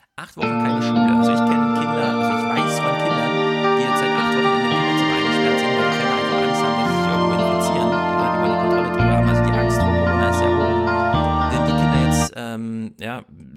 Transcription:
0.42 2.57 A#2 medium
0.42 2.55 A#3 medium
0.42 1.48 A4 medium
0.42 2.55 F5 medium
0.42 2.54 A5 medium
0.42 4.67 D6 medium
0.69 1.22 D4 soft
0.96 2.03 A#3 medium
1.23 1.76 D4 medium
1.49 2.29 A4 soft
1.76 2.83 D4 medium
2.03 3.10 A#3 soft
2.30 2.57 A4 soft
2.57 4.71 D#3 medium
2.57 4.69 G4 medium
2.57 3.64 G4 medium
2.57 8.96 D5 medium
2.57 6.82 A#5 medium
2.84 3.36 D4 soft
3.10 4.18 A#3 medium
3.37 3.90 D4 soft
3.64 4.44 G4 medium
3.91 4.77 D4 soft
4.18 5.01 A#3 soft
4.44 4.71 G4 soft
4.71 6.88 D#3 medium
4.71 6.83 D#3 medium
4.71 6.83 G4 medium
4.71 5.78 G4 medium
4.71 8.96 C6 medium
4.98 5.51 C4 soft
5.25 6.31 A#3 medium
5.51 6.05 C4 medium
5.78 5.92 F4 medium
5.92 6.58 G4 soft
6.05 7.12 C4 soft
6.32 6.91 A#3 medium
6.59 6.86 G4 soft
6.85 9.00 F2 medium
6.85 11.10 F4 medium
6.85 7.92 F4 medium
6.85 11.10 A5 medium
7.12 7.64 D#4 soft
7.39 8.45 A3 medium
7.66 8.18 D#4 soft
7.92 8.72 F4 medium
8.19 9.05 D#4 medium
8.46 9.53 A3 soft
8.72 8.99 F4 soft
8.99 9.76 A#1 medium
8.99 11.14 A#2 medium
8.99 10.05 F4 soft
8.99 11.12 D5 medium
8.99 11.12 A#5 medium
9.26 9.80 D4 soft
9.53 10.59 A3 medium
9.80 11.10 F2 medium
9.80 10.33 D4 soft
10.07 10.86 F4 medium
10.34 11.40 D4 soft
10.61 11.20 A3 soft
10.87 11.14 F4 soft
11.14 11.52 D#2 medium
11.14 12.29 D#3 medium
11.14 12.21 G4 medium
11.14 12.29 D5 medium
11.14 12.29 G5 medium
11.14 12.29 A#5 medium
11.41 11.93 D4 soft
11.54 11.92 D#2 medium
11.68 12.29 A#3 medium
11.95 12.29 D#2 medium
11.95 12.29 D4 soft
12.22 12.29 G4 medium

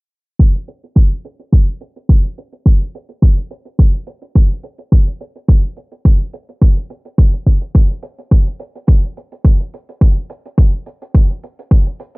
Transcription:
0.39 kick loud
0.39 closed hi-hat medium
0.55 closed hi-hat medium
0.68 closed hi-hat medium
0.84 closed hi-hat medium
0.95 kick loud
0.95 closed hi-hat medium
1.25 closed hi-hat medium
1.39 closed hi-hat medium
1.52 kick loud
1.52 closed hi-hat medium
1.81 closed hi-hat medium
1.96 closed hi-hat medium
2.09 kick loud
2.09 closed hi-hat medium
2.24 closed hi-hat soft
2.38 closed hi-hat medium
2.52 closed hi-hat medium
2.66 kick loud
2.66 closed hi-hat medium
2.81 closed hi-hat soft
2.95 closed hi-hat medium
3.09 closed hi-hat medium
3.22 kick loud
3.22 closed hi-hat medium
3.37 closed hi-hat soft
3.51 closed hi-hat medium
3.65 closed hi-hat medium
3.79 kick loud
3.79 closed hi-hat medium
3.93 closed hi-hat soft
4.07 closed hi-hat medium
4.22 closed hi-hat medium
4.35 kick loud
4.35 closed hi-hat medium
4.51 closed hi-hat soft
4.63 closed hi-hat medium
4.78 closed hi-hat medium
4.92 kick loud
4.92 closed hi-hat medium
5.07 closed hi-hat soft
5.21 closed hi-hat medium
5.36 closed hi-hat medium
5.48 kick loud
5.48 closed hi-hat medium
5.77 closed hi-hat medium
5.92 closed hi-hat medium
6.05 kick loud
6.05 closed hi-hat medium
6.33 closed hi-hat medium
6.49 closed hi-hat medium
6.61 kick loud
6.61 closed hi-hat medium
6.77 closed hi-hat soft
6.90 closed hi-hat medium
7.05 closed hi-hat medium
7.18 kick loud
7.18 closed hi-hat medium
7.33 closed hi-hat soft
7.47 kick medium
7.47 closed hi-hat medium
7.61 closed hi-hat medium
7.75 kick loud
7.75 closed hi-hat medium
7.90 closed hi-hat soft
8.03 closed hi-hat medium
8.18 closed hi-hat medium
8.31 kick loud
8.31 closed hi-hat medium
8.47 closed hi-hat soft
8.60 closed hi-hat medium
8.75 closed hi-hat medium
8.87 kick loud
8.87 closed hi-hat medium
9.04 closed hi-hat soft
9.17 closed hi-hat medium
9.32 closed hi-hat medium
9.45 kick loud
9.45 closed hi-hat medium
9.60 closed hi-hat soft
9.74 closed hi-hat medium
9.89 closed hi-hat medium
10.01 kick loud
10.01 closed hi-hat medium
10.30 closed hi-hat medium
10.46 closed hi-hat medium
10.58 kick loud
10.58 closed hi-hat medium
10.86 closed hi-hat medium
11.02 closed hi-hat medium
11.15 kick loud
11.15 closed hi-hat medium
11.30 closed hi-hat soft
11.43 closed hi-hat medium
11.59 closed hi-hat medium
11.71 kick loud
11.71 closed hi-hat medium
11.86 closed hi-hat soft
12.00 closed hi-hat medium

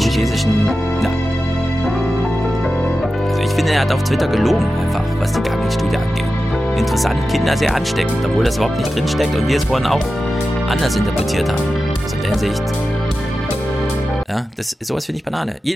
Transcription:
0.00 0.28 C2 medium
0.00 0.67 C3 medium
0.00 0.67 G3 medium
0.00 0.69 A#3 medium
0.00 0.63 C4 medium
0.00 3.00 C4 soft
0.00 0.64 E4 medium
0.00 0.65 G4 medium
0.00 0.65 A#4 medium
0.00 2.99 E5 medium
0.33 0.69 G1 medium
0.68 1.84 F1 medium
0.68 3.01 F3 medium
0.68 3.01 A3 medium
0.68 1.79 C4 medium
0.68 1.80 E4 medium
0.68 1.81 F4 medium
0.68 1.81 A4 medium
1.84 2.61 A1 medium
1.84 2.25 C4 medium
1.84 2.25 E4 medium
1.84 2.23 F4 medium
1.84 1.94 F#4 medium
1.94 2.30 G4 medium
2.24 2.44 A3 soft
2.24 2.44 F4 medium
2.24 2.62 A5 medium
2.44 2.64 C4 soft
2.44 2.63 A4 medium
2.64 3.01 F1 medium
2.64 2.83 D4 soft
2.64 2.83 B4 medium
2.64 2.82 C5 medium
2.83 3.21 E4 soft
2.83 3.21 C5 medium
3.03 4.16 G1 medium
3.03 4.17 G2 medium
3.03 4.18 G3 medium
3.03 5.34 B3 medium
3.03 4.13 D4 medium
3.03 5.34 D4 medium
3.03 4.19 F4 medium
3.03 4.14 F4 medium
3.03 4.14 G4 medium
3.07 3.12 A#4 medium
3.14 4.18 B4 medium
4.18 4.94 E1 medium
4.18 5.32 E3 medium
4.18 5.35 G#3 medium
4.18 5.29 D4 medium
4.18 5.29 E4 medium
4.18 8.81 E4 medium
4.18 4.27 F4 soft
4.22 5.31 B4 medium
4.28 5.34 G#4 medium
4.97 5.33 G#1 medium
5.34 6.49 A1 medium
5.34 6.48 A2 medium
5.34 8.81 G3 medium
5.34 9.97 A3 medium
5.34 8.81 C4 medium
5.34 6.45 E4 medium
5.34 6.46 G4 medium
5.34 6.46 A4 medium
5.34 5.43 B4 medium
5.44 6.50 C5 medium
6.50 7.30 C2 medium
6.50 7.61 E4 medium
6.50 7.62 G4 medium
6.50 7.62 A4 medium
6.50 7.63 B4 medium
6.91 7.27 A5 medium
7.30 7.65 G1 medium
7.30 7.66 E5 medium
7.68 8.81 A1 medium
7.68 8.82 A2 medium
7.68 8.80 A3 medium
7.68 8.07 E4 medium
7.68 8.85 E4 medium
7.68 8.85 G4 medium
7.68 8.08 G4 medium
7.68 8.06 A4 medium
7.68 8.80 C5 medium
7.68 8.09 C5 medium
7.68 kick medium
7.68 closed hi-hat medium
8.08 8.27 C4 soft
8.08 8.26 A4 soft
8.08 closed hi-hat soft
8.28 8.46 E4 soft
8.28 8.46 C5 medium
8.46 8.65 D5 soft
8.46 kick medium
8.46 closed hi-hat medium
8.67 9.04 G4 soft
8.67 9.03 E5 soft
8.81 9.58 D2 medium
8.81 9.98 D3 medium
8.81 10.00 F#3 medium
8.81 10.00 A3 medium
8.81 10.00 C4 medium
8.81 9.98 D4 medium
8.81 9.94 D4 medium
8.81 12.31 D4 medium
8.81 10.00 F#4 medium
8.81 9.95 F#4 medium
8.81 10.00 C5 medium
8.81 closed hi-hat medium
8.86 9.96 A4 medium
8.86 9.96 C5 medium
8.86 cross-stick medium
9.23 closed hi-hat soft
9.61 9.98 G1 medium
9.61 kick medium
9.61 closed hi-hat medium
9.98 11.14 A#1 medium
9.98 11.14 A#2 medium
9.98 12.32 F3 medium
9.98 12.28 G3 medium
9.98 12.32 A#3 medium
9.98 12.29 D4 medium
9.98 11.11 D4 medium
9.98 12.29 F4 medium
9.98 11.11 F4 medium
9.98 11.14 A#4 medium
9.98 kick medium
9.98 closed hi-hat medium
10.02 14.23 G3 medium
10.02 11.12 G4 medium
10.02 11.12 A#4 medium
10.40 closed hi-hat soft
10.79 closed hi-hat medium
11.15 11.91 D2 medium
11.15 12.26 D4 medium
11.15 12.27 F4 medium
11.15 12.27 G4 medium
11.15 12.28 C5 medium
11.15 cross-stick medium
11.15 closed hi-hat medium
11.57 closed hi-hat soft
11.75 11.94 E5 soft
11.75 11.94 G5 medium
11.95 12.31 G1 medium
11.95 12.13 D5 medium
11.95 12.13 F5 medium
11.95 kick medium
11.95 closed hi-hat medium
12.14 12.51 A#4 soft
12.14 12.51 D5 soft
12.31 13.46 A1 medium
12.31 13.46 A2 medium
12.31 14.23 A3 medium
12.31 13.43 D4 medium
12.31 14.23 D4 medium
12.31 14.23 G4 medium
12.31 13.43 G4 medium
12.31 13.44 A4 medium
12.31 14.23 C5 medium
12.31 kick medium
12.31 closed hi-hat medium
12.35 14.23 C4 medium
12.35 13.44 C5 medium
12.73 closed hi-hat soft
13.11 kick medium
13.11 closed hi-hat medium
13.48 14.23 C2 medium
13.48 14.23 D4 medium
13.48 14.23 G4 medium
13.48 14.23 A4 medium
13.48 13.90 C5 medium
13.48 cross-stick medium
13.48 closed hi-hat medium
13.89 closed hi-hat soft
14.08 14.23 B4 soft
14.08 14.23 G5 soft

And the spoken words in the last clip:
chinesischen, na, also ich finde, er hat auf Twitter gelogen einfach, was die Gangelstudie angeht. Interessant, Kinder sehr ansteckend, obwohl das überhaupt nicht drinsteckt und wir es vorhin auch anders interpretiert haben. Also in der Hinsicht, ja, das, sowas finde ich Banane.